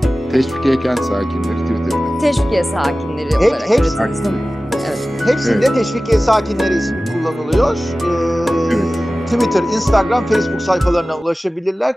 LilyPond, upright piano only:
<<
  \new Staff \with { instrumentName = "Upright piano" } { \time 4/4 \key e \mixolydian \tempo 4 = 64 <cis' e' gis' b'>4 <cis' e' gis' b'>4 <cis' e' gis' b'>8 <cis' e' gis' cis''>8 <cis' e' gis' b'>4 | <cis' e' gis' b'>4 <cis' e' gis' cis''>4 <cis' e' gis' b'>8 <cis' e' gis' b'>8 <cis' e' gis' cis''>4 | <cis' e' gis' b'>4 <cis' e' gis' b'>4 <cis' e' gis' b'>8 <cis' e' gis' cis''>8 <cis' e' gis' b'>4 | }
  \new Staff \with { instrumentName = "Upright piano" } { \clef bass \time 4/4 \key e \mixolydian b,4. r2 r8 | gis,4. r2 r8 | b,4. r2 r8 | }
>>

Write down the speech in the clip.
Teşvikiye Kent Sakinleri Twitter'dan. Teşvikiye sakinleri Hep- olarak hep- aradığınızda. Evet. Hepsinde Evet. teşvikiye sakinleri ismi kullanılıyor. Ee, Evet. Twitter, Instagram, Facebook sayfalarına ulaşabilirler.